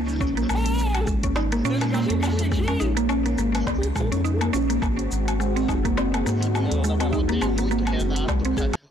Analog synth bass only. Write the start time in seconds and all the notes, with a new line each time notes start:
Already playing: C#2
0.20 A#1
0.50 A#1
1.07 G#1
1.65 A#2
2.10 F2
2.81 A#1
3.38 G#1
3.67 C#2
3.96 A#2
4.12 F2
4.54 A#1
4.82 G#1
5.12 G#1
5.68 F#1
6.27 G#2
6.72 D#2
7.42 G#1
7.99 F#1
8.28 C2
8.57 G#1